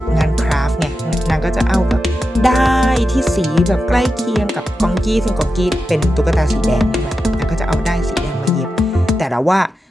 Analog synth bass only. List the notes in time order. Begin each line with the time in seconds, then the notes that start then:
0.07 A#1
0.82 A#1
1.13 F1
1.60 A#1
2.05 D2
2.35 A#1
2.52 A#1
3.27 A#1
3.58 A#1
3.88 A#1
4.80 F1
4.97 F1
5.72 F1
6.02 C2
6.50 F1
6.94 A1
7.25 F1
7.42 F1
8.17 F1
8.95 F2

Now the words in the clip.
งานคราฟ์ไงนางก็จะเอาแบบได้ที่สีแบบใกล้เคียงกับกองกี้ ซึ่งกองกี้เป็นตุ๊กตาสีแดงใช่ไหมนางก็จะเอาได้สีแดงมาเย็บแต่เราว่า